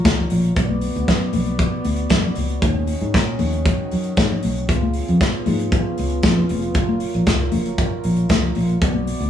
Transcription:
Already playing: F#3 F4 A#4
0.04 C#2, kick, snare, closed hi-hat, muted conga, high conga
0.17 low conga
0.30 A#1, open hi-hat, high conga
0.44 closed hi-hat
0.56 B1 B3 F#4 D5, kick, closed hi-hat
0.69 high conga
0.81 open hi-hat
0.95 D2, closed hi-hat
1.08 F#2, kick, snare, closed hi-hat
1.33 B1, open hi-hat, high conga, low conga
1.46 closed hi-hat
1.59 kick, closed hi-hat, low conga
1.84 D2, open hi-hat, muted conga
1.96 closed hi-hat
2.10 F#2, kick, snare, closed hi-hat, muted conga, high conga
2.23 low conga
2.35 C#2, open hi-hat, muted conga, high conga
2.49 closed hi-hat
2.62 D#2 D#3 C#4 F#4, kick, closed hi-hat, muted conga
2.74 high conga
2.87 open hi-hat, muted conga
3.01 G#2, closed hi-hat
3.14 A#2, kick, snare, closed hi-hat
3.39 D#2, open hi-hat, muted conga, high conga, low conga
3.53 closed hi-hat
3.65 kick, closed hi-hat, low conga
3.91 F#2, open hi-hat
4.04 closed hi-hat
4.17 G#2, kick, snare, closed hi-hat, muted conga, high conga
4.30 low conga
4.43 B1, open hi-hat, muted conga, high conga
4.57 closed hi-hat
4.69 C#2 C#3 B3 F4, kick, closed hi-hat, muted conga
4.83 high conga
4.94 open hi-hat, muted conga
5.08 F2, closed hi-hat
5.21 kick, snare, closed hi-hat
5.46 G#2, open hi-hat, high conga, low conga
5.59 closed hi-hat
5.72 kick, closed hi-hat, muted conga, low conga
5.98 C#2, open hi-hat, muted conga
6.10 closed hi-hat
6.23 F2, kick, snare, closed hi-hat, muted conga, high conga
6.37 low conga
6.49 F1, open hi-hat, high conga
6.62 closed hi-hat
6.74 F#1 F#3 A#4, kick, closed hi-hat, muted conga
6.88 high conga
7.00 open hi-hat, muted conga
7.14 A#1, closed hi-hat
7.26 C#2, kick, snare, closed hi-hat
7.52 F#1, open hi-hat, muted conga, high conga, low conga
7.66 closed hi-hat
7.78 kick, closed hi-hat, muted conga, low conga
8.04 A#1, open hi-hat
8.17 closed hi-hat
8.29 C#2, kick, snare, closed hi-hat, muted conga, high conga
8.42 low conga
8.55 A#1, open hi-hat, muted conga, high conga
8.69 closed hi-hat
8.81 B1 B3 F#4 D5, kick, closed hi-hat, muted conga
8.94 high conga
9.07 open hi-hat, muted conga
9.20 D2, closed hi-hat

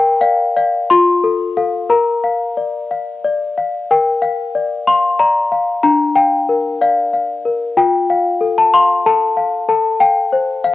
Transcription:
Already playing: A#4 G5
0.21 D5 F5
0.57 D5 F5
0.90 F4 C6
1.24 A4
1.57 A4 F5
1.90 A#4 A#5
2.24 F5
2.57 D5
2.91 F5
3.25 D5
3.58 F5
3.91 A#4 G5
4.22 F5
4.55 D5
4.87 F5 C6
5.19 D5 A#5
5.52 F5
5.83 D4 A#5
6.16 F5 G5
6.49 A#4
6.81 D5 F5
7.13 F5
7.45 A#4
7.77 F4 G5
8.10 F5
8.41 A4
8.58 A5
8.74 F5 C6
9.06 A4 A5
9.37 F5
9.69 A4 A5
10.00 F5 G5
10.33 C5
10.64 F5

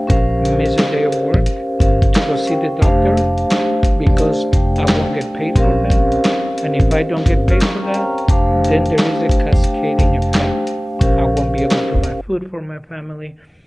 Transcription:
Already playing: A3 D4 G4 C5 F5 G5
0.07 A#1 C#4 G4 A#4 C5 F5, kick, closed hi-hat
0.45 closed hi-hat
0.66 closed hi-hat
0.78 snare, clap, closed hi-hat
1.12 closed hi-hat
1.34 A1, kick
1.46 closed hi-hat
1.79 G1 C#4 G4 A#4 C5 F5, kick, closed hi-hat
2.02 kick, closed hi-hat
2.14 snare, clap, closed hi-hat
2.47 C#4 G4 A#4 C5 G5, closed hi-hat
2.81 F1 A3 D4 G4 C5 F5, kick, closed hi-hat
3.17 closed hi-hat
3.38 closed hi-hat
3.50 snare, clap, closed hi-hat
3.83 kick, closed hi-hat
4.07 E1 A3 D4 G4 C5 D5, kick
4.18 closed hi-hat
4.52 F1 A3 D4 G4 C5 G5, kick, closed hi-hat
4.76 closed hi-hat
4.87 snare, clap, closed hi-hat
5.21 closed hi-hat
5.55 A#1 C4 G4 A#4 C5, kick, closed hi-hat
5.60 C#4 F5
5.90 kick, closed hi-hat
6.12 closed hi-hat
6.24 snare, clap, closed hi-hat
6.58 closed hi-hat
6.80 A1, kick, closed hi-hat
6.91 closed hi-hat
7.17 snare
7.26 G1, kick, closed hi-hat
7.48 C#6 F6, kick, closed hi-hat
7.60 A#5 C#6, snare, clap, closed hi-hat
7.82 G5 A#5
7.94 C#5 F5, closed hi-hat
8.15 G5, closed hi-hat
8.28 F1 A3 D4 G4 C5, kick, closed hi-hat
8.33 F5
8.64 closed hi-hat
8.86 closed hi-hat
8.98 snare, clap, closed hi-hat
9.29 kick, closed hi-hat
9.51 E1 A3 D4 G4 C5 G5, kick
9.64 closed hi-hat
9.98 F1 A3 D4 G4 C5 F5, kick, closed hi-hat
10.22 closed hi-hat
10.33 snare, clap, closed hi-hat
10.67 closed hi-hat
10.99 A#1 C#4 G4 A#4 C5, kick, closed hi-hat
11.03 F5
11.37 closed hi-hat
11.58 closed hi-hat
11.70 snare, clap, closed hi-hat
12.04 closed hi-hat

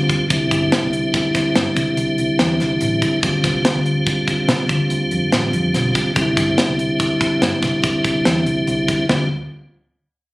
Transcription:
Already playing: D3 G3 C4 F4
0.09 kick, closed hi-hat
0.29 C2 D3 G3 C4 E4, kick, closed hi-hat
0.51 G1, kick, closed hi-hat
0.72 snare, closed hi-hat
0.83 C2
0.93 closed hi-hat
1.14 kick, snare, closed hi-hat
1.35 kick, snare, closed hi-hat
1.56 G2, snare, closed hi-hat
1.76 C3, kick, closed hi-hat
1.97 C2, closed hi-hat
2.18 C2, closed hi-hat
2.39 E2, snare, closed hi-hat
2.60 C2, snare, closed hi-hat
2.81 A1, closed hi-hat
3.02 kick, closed hi-hat
3.21 D2 D3 G3 C4 F4, kick, closed hi-hat
3.44 C2, kick, snare, closed hi-hat
3.65 snare, closed hi-hat
3.75 D2
3.86 closed hi-hat
4.07 kick, closed hi-hat
4.28 kick, closed hi-hat
4.48 C3, snare, closed hi-hat
4.69 D3, kick, closed hi-hat
4.90 D2, closed hi-hat
5.11 F2, closed hi-hat
5.32 A1, snare, closed hi-hat
5.53 F2, closed hi-hat
5.74 B1, snare, closed hi-hat
5.95 kick, closed hi-hat
6.14 C2 D3 G3 C4, kick, closed hi-hat
6.18 E4
6.37 G1, kick, closed hi-hat
6.58 snare, closed hi-hat
6.68 C2
6.79 closed hi-hat
7.00 kick, closed hi-hat
7.21 kick, closed hi-hat
7.42 G2, snare, closed hi-hat
7.62 C3, kick, snare, closed hi-hat
7.84 C2, kick, closed hi-hat
8.04 C2, kick, closed hi-hat
8.25 E2, snare, closed hi-hat
8.46 C2, closed hi-hat
8.67 C2, closed hi-hat
8.88 kick, closed hi-hat
9.09 D2 D3 G3 C4 F4, snare, floor tom

